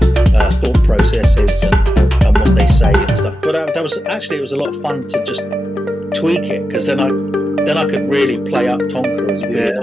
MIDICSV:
0, 0, Header, 1, 6, 480
1, 0, Start_track
1, 0, Key_signature, -2, "minor"
1, 0, Tempo, 487805
1, 1218, Time_signature, 4, 2, 24, 8
1, 9484, End_track
2, 0, Start_track
2, 0, Title_t, "Synth pluck"
2, 0, Program_c, 0, 84
2, 17, Note_on_c, 0, 69, 80
2, 144, Note_off_c, 0, 69, 0
2, 159, Note_on_c, 0, 74, 79
2, 249, Note_off_c, 0, 74, 0
2, 398, Note_on_c, 0, 67, 74
2, 489, Note_off_c, 0, 67, 0
2, 735, Note_on_c, 0, 65, 84
2, 870, Note_off_c, 0, 65, 0
2, 973, Note_on_c, 0, 69, 77
2, 1101, Note_off_c, 0, 69, 0
2, 1218, Note_on_c, 0, 74, 107
2, 1344, Note_off_c, 0, 74, 0
2, 1356, Note_on_c, 0, 67, 72
2, 1448, Note_off_c, 0, 67, 0
2, 1459, Note_on_c, 0, 74, 81
2, 1534, Note_off_c, 0, 74, 0
2, 1597, Note_on_c, 0, 74, 77
2, 1652, Note_off_c, 0, 74, 0
2, 1839, Note_on_c, 0, 67, 75
2, 1934, Note_off_c, 0, 67, 0
2, 1937, Note_on_c, 0, 69, 76
2, 2064, Note_off_c, 0, 69, 0
2, 2176, Note_on_c, 0, 74, 79
2, 2253, Note_off_c, 0, 74, 0
2, 2417, Note_on_c, 0, 67, 78
2, 2544, Note_off_c, 0, 67, 0
2, 2556, Note_on_c, 0, 77, 76
2, 2648, Note_off_c, 0, 77, 0
2, 2794, Note_on_c, 0, 79, 74
2, 2850, Note_off_c, 0, 79, 0
2, 3037, Note_on_c, 0, 74, 75
2, 3128, Note_off_c, 0, 74, 0
2, 3135, Note_on_c, 0, 67, 83
2, 3212, Note_off_c, 0, 67, 0
2, 3377, Note_on_c, 0, 67, 104
2, 3511, Note_off_c, 0, 67, 0
2, 3617, Note_on_c, 0, 74, 95
2, 3744, Note_off_c, 0, 74, 0
2, 3856, Note_on_c, 0, 70, 71
2, 3983, Note_off_c, 0, 70, 0
2, 3995, Note_on_c, 0, 74, 77
2, 4087, Note_off_c, 0, 74, 0
2, 4234, Note_on_c, 0, 67, 72
2, 4327, Note_off_c, 0, 67, 0
2, 4576, Note_on_c, 0, 65, 75
2, 4710, Note_off_c, 0, 65, 0
2, 4819, Note_on_c, 0, 70, 76
2, 4944, Note_off_c, 0, 70, 0
2, 5056, Note_on_c, 0, 74, 104
2, 5183, Note_off_c, 0, 74, 0
2, 5195, Note_on_c, 0, 67, 71
2, 5287, Note_off_c, 0, 67, 0
2, 5297, Note_on_c, 0, 74, 78
2, 5373, Note_off_c, 0, 74, 0
2, 5436, Note_on_c, 0, 74, 79
2, 5491, Note_off_c, 0, 74, 0
2, 5676, Note_on_c, 0, 67, 74
2, 5773, Note_off_c, 0, 67, 0
2, 5779, Note_on_c, 0, 70, 75
2, 5904, Note_off_c, 0, 70, 0
2, 6021, Note_on_c, 0, 74, 82
2, 6095, Note_off_c, 0, 74, 0
2, 6259, Note_on_c, 0, 74, 72
2, 6388, Note_off_c, 0, 74, 0
2, 6399, Note_on_c, 0, 74, 75
2, 6453, Note_off_c, 0, 74, 0
2, 6640, Note_on_c, 0, 72, 75
2, 6693, Note_off_c, 0, 72, 0
2, 6879, Note_on_c, 0, 62, 76
2, 6969, Note_off_c, 0, 62, 0
2, 6982, Note_on_c, 0, 67, 88
2, 7056, Note_off_c, 0, 67, 0
2, 7222, Note_on_c, 0, 67, 99
2, 7353, Note_off_c, 0, 67, 0
2, 7457, Note_on_c, 0, 74, 99
2, 7584, Note_off_c, 0, 74, 0
2, 7697, Note_on_c, 0, 70, 74
2, 7824, Note_off_c, 0, 70, 0
2, 7837, Note_on_c, 0, 74, 80
2, 7928, Note_off_c, 0, 74, 0
2, 8080, Note_on_c, 0, 67, 74
2, 8169, Note_off_c, 0, 67, 0
2, 8417, Note_on_c, 0, 65, 78
2, 8550, Note_off_c, 0, 65, 0
2, 8657, Note_on_c, 0, 70, 73
2, 8784, Note_off_c, 0, 70, 0
2, 8896, Note_on_c, 0, 74, 99
2, 9023, Note_off_c, 0, 74, 0
2, 9036, Note_on_c, 0, 67, 69
2, 9127, Note_off_c, 0, 67, 0
2, 9139, Note_on_c, 0, 74, 79
2, 9214, Note_off_c, 0, 74, 0
2, 9282, Note_on_c, 0, 74, 76
2, 9334, Note_off_c, 0, 74, 0
2, 9484, End_track
3, 0, Start_track
3, 0, Title_t, "Analog synth pad"
3, 0, Program_c, 1, 89
3, 3138, Note_on_c, 1, 70, 87
3, 3139, Note_on_c, 1, 55, 81
3, 3139, Note_on_c, 1, 62, 69
3, 3139, Note_on_c, 1, 69, 69
3, 9484, Note_off_c, 1, 55, 0
3, 9484, Note_off_c, 1, 62, 0
3, 9484, Note_off_c, 1, 69, 0
3, 9484, Note_off_c, 1, 70, 0
3, 9484, End_track
4, 0, Start_track
4, 0, Title_t, "FM bass"
4, 0, Program_c, 2, 39
4, 15, Note_on_c, 2, 36, 96
4, 928, Note_off_c, 2, 36, 0
4, 973, Note_on_c, 2, 33, 94
4, 1155, Note_off_c, 2, 33, 0
4, 1215, Note_on_c, 2, 29, 104
4, 1888, Note_off_c, 2, 29, 0
4, 1934, Note_on_c, 2, 36, 95
4, 2406, Note_off_c, 2, 36, 0
4, 2412, Note_on_c, 2, 36, 96
4, 2967, Note_off_c, 2, 36, 0
4, 9484, End_track
5, 0, Start_track
5, 0, Title_t, "Djembe"
5, 12, Note_on_c, 9, 64, 88
5, 111, Note_off_c, 9, 64, 0
5, 157, Note_on_c, 9, 62, 102
5, 159, Note_on_c, 9, 63, 88
5, 255, Note_off_c, 9, 62, 0
5, 258, Note_off_c, 9, 63, 0
5, 393, Note_on_c, 9, 63, 69
5, 491, Note_off_c, 9, 63, 0
5, 735, Note_on_c, 9, 63, 77
5, 833, Note_off_c, 9, 63, 0
5, 975, Note_on_c, 9, 63, 70
5, 978, Note_on_c, 9, 64, 102
5, 1074, Note_off_c, 9, 63, 0
5, 1076, Note_off_c, 9, 64, 0
5, 1347, Note_on_c, 9, 62, 83
5, 1358, Note_on_c, 9, 63, 80
5, 1445, Note_off_c, 9, 62, 0
5, 1457, Note_off_c, 9, 63, 0
5, 1595, Note_on_c, 9, 63, 65
5, 1693, Note_off_c, 9, 63, 0
5, 1828, Note_on_c, 9, 62, 87
5, 1926, Note_off_c, 9, 62, 0
5, 1931, Note_on_c, 9, 64, 93
5, 1935, Note_on_c, 9, 63, 88
5, 2029, Note_off_c, 9, 64, 0
5, 2034, Note_off_c, 9, 63, 0
5, 2077, Note_on_c, 9, 62, 100
5, 2174, Note_on_c, 9, 63, 62
5, 2176, Note_off_c, 9, 62, 0
5, 2273, Note_off_c, 9, 63, 0
5, 2558, Note_on_c, 9, 63, 76
5, 2656, Note_off_c, 9, 63, 0
5, 2795, Note_on_c, 9, 63, 67
5, 2894, Note_off_c, 9, 63, 0
5, 2895, Note_on_c, 9, 64, 109
5, 2993, Note_off_c, 9, 64, 0
5, 9484, End_track
6, 0, Start_track
6, 0, Title_t, "Drums"
6, 14, Note_on_c, 9, 63, 111
6, 20, Note_on_c, 9, 82, 88
6, 113, Note_off_c, 9, 63, 0
6, 119, Note_off_c, 9, 82, 0
6, 159, Note_on_c, 9, 42, 62
6, 160, Note_on_c, 9, 82, 51
6, 252, Note_on_c, 9, 62, 58
6, 255, Note_on_c, 9, 36, 111
6, 258, Note_off_c, 9, 42, 0
6, 258, Note_off_c, 9, 82, 0
6, 259, Note_on_c, 9, 42, 48
6, 259, Note_on_c, 9, 63, 62
6, 259, Note_on_c, 9, 82, 38
6, 351, Note_off_c, 9, 62, 0
6, 354, Note_off_c, 9, 36, 0
6, 357, Note_off_c, 9, 42, 0
6, 357, Note_off_c, 9, 63, 0
6, 358, Note_off_c, 9, 82, 0
6, 396, Note_on_c, 9, 37, 79
6, 495, Note_off_c, 9, 37, 0
6, 497, Note_on_c, 9, 63, 86
6, 497, Note_on_c, 9, 82, 87
6, 595, Note_off_c, 9, 82, 0
6, 596, Note_off_c, 9, 63, 0
6, 637, Note_on_c, 9, 42, 62
6, 638, Note_on_c, 9, 82, 50
6, 644, Note_on_c, 9, 62, 39
6, 730, Note_on_c, 9, 64, 103
6, 735, Note_on_c, 9, 36, 94
6, 736, Note_off_c, 9, 42, 0
6, 736, Note_off_c, 9, 82, 0
6, 736, Note_on_c, 9, 42, 50
6, 737, Note_on_c, 9, 82, 38
6, 742, Note_off_c, 9, 62, 0
6, 828, Note_off_c, 9, 64, 0
6, 834, Note_off_c, 9, 36, 0
6, 835, Note_off_c, 9, 42, 0
6, 835, Note_off_c, 9, 82, 0
6, 869, Note_on_c, 9, 63, 87
6, 968, Note_off_c, 9, 63, 0
6, 972, Note_on_c, 9, 64, 107
6, 977, Note_on_c, 9, 37, 92
6, 977, Note_on_c, 9, 82, 80
6, 978, Note_on_c, 9, 62, 56
6, 978, Note_on_c, 9, 63, 69
6, 1070, Note_off_c, 9, 64, 0
6, 1075, Note_off_c, 9, 37, 0
6, 1076, Note_off_c, 9, 82, 0
6, 1077, Note_off_c, 9, 62, 0
6, 1077, Note_off_c, 9, 63, 0
6, 1116, Note_on_c, 9, 42, 58
6, 1117, Note_on_c, 9, 82, 51
6, 1209, Note_on_c, 9, 64, 107
6, 1215, Note_off_c, 9, 42, 0
6, 1215, Note_off_c, 9, 82, 0
6, 1215, Note_on_c, 9, 36, 115
6, 1216, Note_on_c, 9, 42, 46
6, 1217, Note_on_c, 9, 82, 39
6, 1308, Note_off_c, 9, 64, 0
6, 1314, Note_off_c, 9, 36, 0
6, 1315, Note_off_c, 9, 42, 0
6, 1315, Note_off_c, 9, 82, 0
6, 1456, Note_on_c, 9, 82, 93
6, 1458, Note_on_c, 9, 62, 57
6, 1555, Note_off_c, 9, 82, 0
6, 1557, Note_off_c, 9, 62, 0
6, 1596, Note_on_c, 9, 42, 56
6, 1596, Note_on_c, 9, 82, 52
6, 1602, Note_on_c, 9, 63, 91
6, 1694, Note_off_c, 9, 42, 0
6, 1695, Note_off_c, 9, 82, 0
6, 1695, Note_on_c, 9, 36, 96
6, 1696, Note_on_c, 9, 37, 99
6, 1696, Note_on_c, 9, 42, 47
6, 1697, Note_on_c, 9, 82, 38
6, 1700, Note_off_c, 9, 63, 0
6, 1794, Note_off_c, 9, 36, 0
6, 1794, Note_off_c, 9, 37, 0
6, 1794, Note_off_c, 9, 42, 0
6, 1795, Note_off_c, 9, 82, 0
6, 1831, Note_on_c, 9, 62, 41
6, 1930, Note_off_c, 9, 62, 0
6, 1936, Note_on_c, 9, 82, 88
6, 1938, Note_on_c, 9, 63, 100
6, 2034, Note_off_c, 9, 82, 0
6, 2036, Note_off_c, 9, 63, 0
6, 2076, Note_on_c, 9, 42, 59
6, 2077, Note_on_c, 9, 82, 51
6, 2175, Note_off_c, 9, 42, 0
6, 2176, Note_off_c, 9, 82, 0
6, 2176, Note_on_c, 9, 36, 111
6, 2180, Note_on_c, 9, 42, 47
6, 2180, Note_on_c, 9, 62, 57
6, 2181, Note_on_c, 9, 82, 38
6, 2274, Note_off_c, 9, 36, 0
6, 2278, Note_off_c, 9, 42, 0
6, 2279, Note_off_c, 9, 62, 0
6, 2279, Note_off_c, 9, 82, 0
6, 2317, Note_on_c, 9, 37, 85
6, 2415, Note_off_c, 9, 37, 0
6, 2418, Note_on_c, 9, 48, 60
6, 2418, Note_on_c, 9, 63, 81
6, 2418, Note_on_c, 9, 82, 91
6, 2516, Note_off_c, 9, 48, 0
6, 2516, Note_off_c, 9, 63, 0
6, 2517, Note_off_c, 9, 82, 0
6, 2553, Note_on_c, 9, 64, 90
6, 2555, Note_on_c, 9, 42, 60
6, 2555, Note_on_c, 9, 82, 50
6, 2559, Note_on_c, 9, 63, 91
6, 2564, Note_on_c, 9, 62, 38
6, 2652, Note_off_c, 9, 64, 0
6, 2653, Note_off_c, 9, 42, 0
6, 2654, Note_off_c, 9, 82, 0
6, 2655, Note_on_c, 9, 42, 47
6, 2655, Note_on_c, 9, 47, 81
6, 2656, Note_on_c, 9, 36, 98
6, 2656, Note_on_c, 9, 82, 39
6, 2658, Note_off_c, 9, 63, 0
6, 2661, Note_on_c, 9, 63, 67
6, 2662, Note_off_c, 9, 62, 0
6, 2753, Note_off_c, 9, 42, 0
6, 2753, Note_off_c, 9, 47, 0
6, 2754, Note_off_c, 9, 36, 0
6, 2754, Note_off_c, 9, 82, 0
6, 2760, Note_off_c, 9, 63, 0
6, 2796, Note_on_c, 9, 47, 71
6, 2891, Note_on_c, 9, 62, 58
6, 2894, Note_off_c, 9, 47, 0
6, 2896, Note_on_c, 9, 37, 93
6, 2896, Note_on_c, 9, 82, 89
6, 2989, Note_off_c, 9, 62, 0
6, 2994, Note_off_c, 9, 37, 0
6, 2995, Note_off_c, 9, 82, 0
6, 3036, Note_on_c, 9, 42, 58
6, 3036, Note_on_c, 9, 45, 89
6, 3036, Note_on_c, 9, 82, 51
6, 3134, Note_off_c, 9, 42, 0
6, 3134, Note_off_c, 9, 45, 0
6, 3135, Note_off_c, 9, 82, 0
6, 9484, End_track
0, 0, End_of_file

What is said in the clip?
uh, thought processes and, and and what they say and stuff. But uh, that was actually it was a lot of fun to just tweak it because then I then I could really play up Tonka as being Yeah.